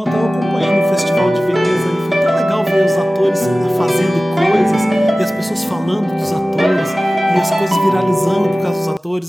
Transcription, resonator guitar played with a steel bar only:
0.63 0.97 D5 medium
0.98 1.16 D5 medium
1.17 1.53 B4 medium
1.55 2.09 A4 medium
2.12 2.29 D5 medium
2.28 2.65 E5 medium
2.67 3.75 D5 medium
4.37 4.72 G4 medium
4.73 4.90 A4 medium
4.92 5.08 D5 medium
5.08 5.44 E5 medium
6.58 6.78 C5 medium
6.58 6.76 E5 medium
6.78 6.95 G4 medium
6.78 6.95 E5 medium
6.97 7.14 E5 medium
6.97 7.14 G5 medium
7.17 7.33 E5 medium
7.17 7.34 G5 medium
7.36 7.50 E5 medium
7.36 7.51 A5 medium
7.51 7.69 E5 medium
7.51 7.70 A5 medium
7.71 8.01 B5 medium

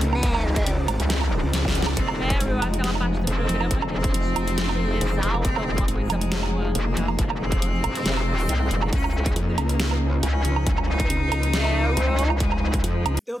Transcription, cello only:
1.97 2.24 C4 loud
2.40 3.19 G#3 loud
3.27 3.84 C4 loud
3.93 5.37 C4 loud
5.45 5.72 C4 loud
5.88 6.67 G#3 loud
6.75 7.32 A#3 loud
7.40 8.84 C4 loud
8.93 9.20 C#4 loud
9.36 10.15 A#3 loud
10.23 10.80 C#4 loud
10.88 12.32 D#4 loud
12.40 12.68 G#3 loud
12.84 13.19 F3 loud

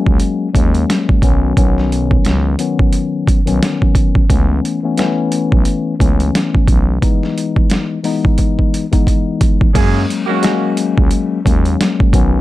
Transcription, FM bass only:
0.07 0.19 C#2 medium
0.55 0.85 D#2 loud
1.22 1.53 B1 loud
1.57 2.18 B1 loud
2.26 2.56 C#2 loud
3.48 3.60 B1 medium
4.30 4.60 C#2 loud
5.52 5.65 B1 medium
6.00 6.31 C#2 loud
6.68 6.99 B1 medium
9.75 10.06 F#2 loud
10.98 11.10 C#2 medium
11.46 11.76 D#2 loud
12.13 12.40 B1 loud

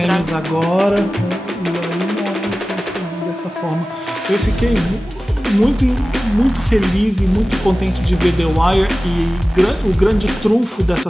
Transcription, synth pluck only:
0.28 0.42 E4 medium
0.63 0.72 E5 medium
0.97 1.11 E4 medium
1.32 1.41 E5 medium
1.66 1.80 E4 medium
2.00 2.14 E4 medium
2.35 2.49 E4 medium
2.70 2.83 E4 medium
3.04 3.18 E4 medium
3.21 3.35 E4 medium
3.38 3.52 E4 medium
3.56 3.69 E4 medium
3.73 3.87 E4 medium
3.90 4.04 E4 medium
4.07 4.21 E4 medium
4.25 4.38 E4 medium

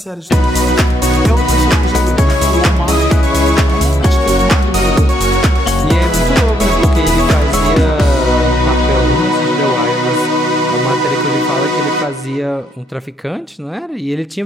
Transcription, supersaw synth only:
0.32 0.64 D#4 loud
0.32 0.64 F#4 medium
0.32 0.64 B4 loud
0.67 0.87 D#4 medium
0.67 0.87 F#4 medium
0.67 0.87 B4 medium
1.02 1.34 D#4 medium
1.02 1.34 F#4 medium
1.02 1.34 C#5 medium
1.37 1.80 D#4 loud
1.37 1.80 F#4 medium
1.37 1.81 B4 loud
1.83 1.96 D#4 medium
1.83 1.96 F#4 medium
1.83 1.96 B4 medium
2.18 2.50 E4 loud
2.18 2.50 G#4 medium
2.18 2.50 C#5 loud
2.53 2.73 E4 medium
2.53 2.73 G#4 medium
2.53 2.73 C#5 medium
2.88 3.20 E4 medium
2.88 3.20 G#4 medium
2.88 3.20 D#5 medium
3.23 3.67 E4 loud
3.23 3.67 G#4 medium
3.23 3.67 C#5 loud
3.69 3.82 E4 medium
3.69 3.82 G#4 medium
3.69 3.82 C#5 medium
4.04 4.36 F#4 loud
4.04 4.36 A#4 medium
4.04 4.36 C#5 loud
4.39 4.59 F#4 medium
4.39 4.59 A#4 medium
4.39 4.59 C#5 medium
4.74 5.06 F#4 medium
4.74 5.06 A#4 medium
4.74 5.06 D#5 loud
5.09 5.53 F#4 loud
5.09 5.53 A#4 medium
5.09 5.53 C#5 loud
5.55 5.68 F#4 medium
5.55 5.68 A#4 medium
5.55 5.68 C#5 medium
5.90 6.22 E4 loud
5.90 6.22 G#4 medium
5.90 6.22 B4 loud
6.25 6.46 E4 medium
6.25 6.46 G#4 medium
6.25 6.46 B4 medium
6.60 6.92 E4 medium
6.60 6.92 G#4 medium
6.60 6.92 C#5 medium
6.95 7.16 E4 medium
6.95 7.16 G#4 medium
6.95 7.16 B4 loud
7.18 7.39 E4 medium
7.18 7.39 G#4 medium
7.18 7.39 C#5 medium
7.42 7.50 E4 medium
7.42 7.50 G#4 medium
7.42 7.50 B4 loud
7.53 7.74 E4 loud
7.53 7.74 G#4 medium
7.53 7.74 C#5 loud
7.76 7.89 D#4 medium
7.76 7.89 F#4 medium
7.76 7.89 B4 medium
8.00 12.01 D#4 medium
8.00 12.01 F#4 medium
8.00 12.01 B4 loud

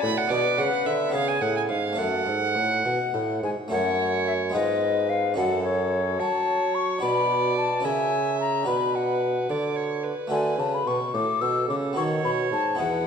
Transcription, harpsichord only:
0.00 0.26 B3 medium
0.00 0.27 D4 medium
0.00 0.28 F#4 medium
0.05 0.29 A2 medium
0.27 1.08 B3 medium
0.27 1.10 D4 medium
0.27 1.11 G#4 medium
0.31 0.56 B2 medium
0.59 0.84 C#3 medium
0.86 1.11 D3 medium
1.10 1.94 B3 soft
1.10 1.93 C#4 soft
1.10 1.95 G#4 medium
1.14 1.39 C#3 medium
1.41 1.67 A2 medium
1.69 1.95 G#2 medium
1.93 2.24 A3 soft
1.93 2.25 C#4 soft
1.93 3.66 A4 soft
1.98 2.24 F#2 soft
2.27 2.53 G#2 soft
2.55 2.82 A2 soft
2.85 3.11 B2 soft
3.14 3.40 A2 medium
3.44 3.69 G#2 medium
3.68 4.50 A3 medium
3.68 4.51 C#4 medium
3.68 4.52 A4 medium
3.72 4.51 F#2 medium
4.50 5.32 G#3 medium
4.50 5.33 B3 medium
4.50 5.34 F4 soft
4.54 5.34 G#2 medium
4.54 5.35 G#4 medium
5.34 6.97 C#4 soft
5.34 6.98 F#4 medium
5.34 6.98 A4 soft
5.39 6.17 F#2 medium
6.21 6.99 F#3 medium
6.98 7.80 D4 soft
6.98 7.81 F#4 soft
6.98 7.82 B4 soft
7.03 7.81 B2 medium
7.80 8.62 C#4 soft
7.80 8.63 E4 soft
7.80 8.64 A#4 soft
7.85 8.63 C#3 medium
8.63 10.25 D4 soft
8.63 10.25 F#4 soft
8.63 10.26 B4 soft
8.67 9.45 B2 soft
9.50 10.27 D3 medium
10.27 10.56 A3 soft
10.27 11.91 F#4 soft
10.27 11.92 A4 soft
10.32 10.56 D3 medium
10.60 10.84 C#3 medium
10.88 11.12 B2 medium
11.15 11.39 A2 medium
11.42 11.66 B2 medium
11.70 11.95 C#3 medium
11.93 12.74 B3 soft
11.93 12.75 F#4 soft
11.93 12.76 A4 soft
11.98 12.22 D#3 soft
12.25 12.49 B2 soft
12.53 12.77 G#2 soft
12.75 13.03 B3 soft
12.75 13.07 E4 soft
12.75 13.07 G#4 soft
12.79 13.04 E2 soft

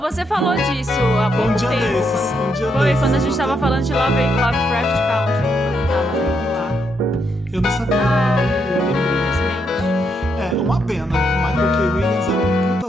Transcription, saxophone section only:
0.57 0.70 F#4 medium
0.57 0.70 B4 medium
0.57 0.70 C#5 medium
0.57 0.70 G#5 medium
0.87 1.27 C#4 medium
0.87 1.26 G#4 medium
0.87 1.26 B4 medium
0.87 1.26 F#5 medium
1.32 1.45 C#4 medium
1.32 1.45 G#4 medium
1.32 1.45 B4 medium
1.32 1.45 E5 medium
1.47 1.74 B3 medium
1.47 1.73 E4 medium
1.47 1.73 G#4 medium
1.47 1.74 D#5 medium
1.75 1.88 B3 medium
1.75 1.88 F#4 medium
1.75 1.88 G#4 medium
1.75 1.88 C#5 medium
1.91 2.53 A3 medium
1.91 2.53 D#4 medium
1.91 2.53 F#4 medium
1.91 2.53 C5 medium
2.53 2.61 D5 medium
2.63 3.50 C4 medium
2.63 3.50 F#4 medium
2.63 3.49 A4 medium
2.63 3.50 D#5 medium
3.92 4.33 C#4 medium
3.92 4.33 G#4 medium
3.92 4.33 B4 medium
3.92 4.33 E5 loud
4.37 4.44 D#4 medium
4.37 4.44 G#4 medium
4.37 4.44 B4 medium
4.37 4.44 F#5 medium
4.51 4.78 E4 medium
4.51 4.78 B4 medium
4.51 4.78 C#5 medium
4.51 4.78 G#5 loud
4.81 5.22 C#4 medium
4.81 5.22 G#4 medium
4.81 5.21 B4 medium
4.81 5.22 E5 medium
5.26 5.40 B3 medium
5.26 5.39 E4 medium
5.26 5.40 G#4 medium
5.26 5.39 D#5 medium
5.42 5.67 A#3 medium
5.42 5.67 E4 medium
5.42 5.67 G#4 medium
5.42 5.67 C#5 medium
5.70 5.85 G#3 medium
5.70 5.85 C#4 medium
5.70 5.85 E4 medium
5.70 5.85 A#4 medium
5.86 6.12 G#3 medium
5.86 6.11 C#4 medium
5.86 6.12 E4 medium
5.86 6.12 C5 medium
6.14 6.97 A#3 medium
6.14 6.97 D#4 medium
6.14 6.97 G4 medium
6.14 6.97 C#5 medium
7.63 7.75 D#4 medium
7.63 7.75 G#4 medium
7.63 7.76 B4 medium
7.63 7.76 F#5 medium
7.91 8.30 B3 medium
7.91 8.30 F#4 medium
7.91 8.30 G#4 medium
7.91 8.30 D#5 loud
8.36 8.75 B3 medium
8.36 8.75 F#4 medium
8.36 8.75 G#4 medium
8.36 8.75 C#5 medium
8.79 8.93 G#3 medium
8.79 8.93 D#4 medium
8.79 8.93 F#4 medium
8.79 8.93 B4 medium
8.93 9.61 G#3 medium
8.93 9.61 C#4 medium
8.93 9.61 E4 medium
8.93 9.61 A#4 medium
9.65 9.79 G#3 medium
9.65 9.79 C#4 medium
9.65 9.79 E4 medium
9.65 9.79 B4 medium
9.80 10.52 A#3 medium
9.80 10.52 E4 medium
9.80 10.52 G#4 medium
9.80 10.52 C#5 medium
11.12 11.53 D#4 medium
11.12 11.53 A#4 medium
11.12 11.53 B4 medium
11.12 11.53 F#5 loud
11.56 11.96 B3 medium
11.56 11.96 F#4 medium
11.56 11.96 A#4 medium
11.56 11.97 D#5 loud
12.01 12.28 A#3 medium
12.01 12.28 D#4 medium
12.01 12.28 F#4 medium
12.01 12.29 C#5 medium
12.30 12.82 A3 medium
12.30 12.82 E4 medium
12.30 12.82 F#4 medium
12.30 12.82 B4 medium

